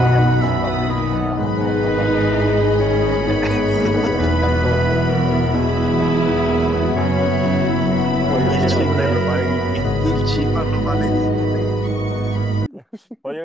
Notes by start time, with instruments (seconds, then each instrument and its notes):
Already playing: double bass section B1, grand piano B1 F#2 B3 D#4 E4, cello section B2, harp B2 F#3 B3 F#4 F#5, french horn section D#3 F#4, viola section B3, violin section F#4 D#5 B5, clarinet D#5, oboe F#5
0.17 grand piano D#4, violin section F#5
0.42 grand piano F#2, oboe E5, violin section B5
0.65 grand piano B3, violin section D#6
0.89 grand piano A#3, harp D#4, oboe D#5, violin section B5
1.13 harp F#3, grand piano B3, violin section F#5
1.36 double bass section G#1, cello section G#2, grand piano G#2, harp G#2, viola section D#4, violin section G#4 D#5 B5, french horn section G#4, clarinet B4
1.61 harp D#3, grand piano B3
1.85 grand piano D#3, harp B3
2.08 grand piano D#4, harp D#4
2.32 grand piano E4, harp G#4
2.55 grand piano D#4
2.79 grand piano D#3, viola section C#4, clarinet C#5
3.02 grand piano D#4
3.26 grand piano D#3, viola section B3
3.49 grand piano B3
3.72 viola section A#3, grand piano A#3, harp D#4
3.96 harp D#3, grand piano B3
4.17 double bass section E1, cello section E2, harp E2, grand piano E2, french horn section F#3 B3, viola section B3, violin section F#4 E5, clarinet B4
4.41 harp B2, grand piano B3
4.64 grand piano B2, harp B3
4.86 harp E4, grand piano E4
5.09 harp F#4, grand piano F#4, clarinet A#4
5.32 grand piano E4
5.54 grand piano B2, viola section E4, clarinet G#4, harp E5
5.77 grand piano E4
6.00 grand piano B2, harp E5
6.25 grand piano B3
6.48 grand piano A#3, harp E4
6.73 harp B2, grand piano B3
6.96 double bass section F#1, grand piano F#2, cello section F#2, harp F#2, viola section C#4, clarinet C#5, violin section B5
7.21 harp C#3, grand piano B3
7.45 grand piano C#3, harp B3, viola section E4
7.67 grand piano E4, harp E4
7.91 viola section E4, grand piano F#4, harp F#4
8.15 grand piano E4, harp C#5
8.37 grand piano C#3, viola section F#4, clarinet A#4, harp E5
8.62 grand piano E4
8.85 grand piano C#3, viola section E4, harp E5
9.10 grand piano B3
9.34 grand piano A#3, viola section C#4, harp E4
9.58 harp C#3, grand piano B3
9.83 double bass section G#1, harp G#2, cello section G#2, grand piano G#2, french horn section F#3 B4, viola section B3, violin section F#4 D#5, clarinet G#4
10.09 harp D#3, grand piano B3
10.34 grand piano D#3, harp B3
10.59 harp D#4, grand piano D#4
10.85 grand piano E4, harp F#4
11.10 grand piano D#4, harp G#4
11.34 grand piano D#3, harp D#5, violin section B5
11.61 grand piano D#4
11.85 grand piano D#3, harp D#5, violin section C#6
12.11 grand piano B3
12.35 grand piano A#3, harp D#4, violin section B5
12.61 harp D#3, grand piano B3